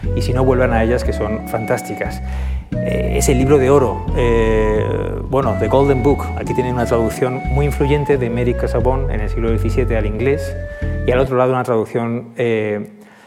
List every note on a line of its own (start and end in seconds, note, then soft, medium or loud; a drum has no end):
0.03 0.67 F#1 loud
0.03 1.01 F#3 medium
0.03 1.01 A3 medium
0.03 1.01 E4 medium
0.03 1.01 G#4 medium
0.03 0.36 B4 medium
0.39 1.07 C#5 medium
0.71 1.03 C#2 medium
1.04 1.69 D2 medium
1.04 1.13 F3 medium
1.04 2.15 D4 medium
1.04 2.15 E4 medium
1.04 2.15 C#5 medium
1.04 1.41 E5 medium
1.10 2.18 F#3 medium
1.40 2.40 F#5 loud
2.05 2.59 C2 medium
2.62 muted upright bass stroke soft
2.72 3.37 B1 loud
2.72 3.40 A3 medium
2.72 3.40 C#4 medium
2.72 3.39 D#4 medium
2.72 3.41 B4 medium
2.72 3.08 D#5 medium
3.07 3.74 F5 medium
3.39 4.05 F1 loud
3.39 3.98 G3 medium
3.39 3.98 D#4 medium
3.39 3.99 F4 medium
3.39 3.49 G4 medium
3.47 4.02 A4 medium
3.74 4.06 A5 medium
4.06 4.72 E1 loud
4.06 5.04 E3 medium
4.06 5.04 B3 medium
4.06 5.05 D4 medium
4.06 5.05 A4 medium
4.06 5.05 B5 loud
4.76 5.29 G1 medium
5.32 muted upright bass stroke soft
5.41 6.07 F#1 loud
5.41 6.39 F#3 medium
5.41 5.51 G#3 soft
5.41 6.40 E4 medium
5.41 6.40 G#4 medium
5.41 5.75 E5 loud
5.49 6.43 A3 medium
5.78 6.41 F#5 loud
6.10 6.42 E2 medium
6.42 7.08 D2 medium
6.42 7.53 E3 medium
6.42 7.53 C#4 medium
6.42 7.54 D4 medium
6.42 7.54 F#4 medium
6.42 6.81 A5 loud
6.79 7.15 E5 loud
7.13 7.82 F#5 loud
7.45 7.98 C2 medium
7.81 8.17 A5 loud
8.00 muted upright bass stroke soft
8.12 8.76 B1 medium
8.12 8.51 B4 medium
8.50 8.84 C#5 medium
8.80 9.44 F1 medium
8.80 9.14 B4 medium
9.12 9.19 G#4 medium
9.18 10.17 A4 medium
9.48 10.12 F#1 loud
10.15 10.68 F1 medium
10.15 10.52 C#5 medium
10.51 11.21 D5 medium
10.70 muted upright bass stroke soft
10.81 11.27 E1 loud
10.81 11.09 F#3 medium
10.81 11.09 D4 medium
10.81 11.09 E4 medium
10.81 11.09 A4 medium
11.15 11.27 F#3 medium
11.15 11.27 D4 medium
11.15 11.27 E4 medium
11.15 11.27 B4 medium
11.19 11.27 E5 medium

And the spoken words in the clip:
y si no, vuelvan a ellas, que son fantásticas. Eh, es el libro de oro, eh, bueno, The Golden Book. Aquí tienen una traducción muy influyente de Mary Casabon en el siglo XVII al inglés, y al otro lado una traducción eh,